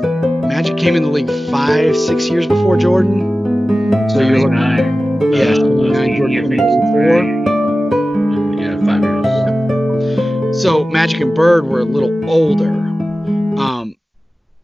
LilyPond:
\new Staff \with { instrumentName = "Nylon-string guitar" } { \time 6/8 \key e \minor \tempo 4. = 45 << { b'16 c''16 e''16 d''16 c''8 b'8 a'8 b'8 | \key e \phrygian gis'4. e''4 c''8 | a'4. f''4 d''8 | b'4~ b'16 d''16 e''8 d''8 c''8 |
b'2~ b'8 r8 | } \\ { e16 b16 e'16 g'16 b16 e'8 b16 e'16 g'16 b16 e'16 | gis,16 b16 gis16 e'16 b16 gis16 a,16 c'16 e16 e'16 c'16 e16 | d16 a16 d'16 f'16 a16 d'8 a16 d'16 f'16 a16 d'16 | d16 gis16 gis'16 e'16 gis16 gis'16 c16 a16 a'16 e'16 a16 a'16 |
e16 a16 a'16 e'16 a16 a'16 e16 gis16 gis'16 e'16 gis16 gis'16 | } >> }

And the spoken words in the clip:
Magic came in the league five, six years before Jordan. So you're looking, 79. Yeah, uh, 79, Jordan 80, came in think, 84. 80, And yeah, five years. Yeah. so Magic and Bird were a little older. Um,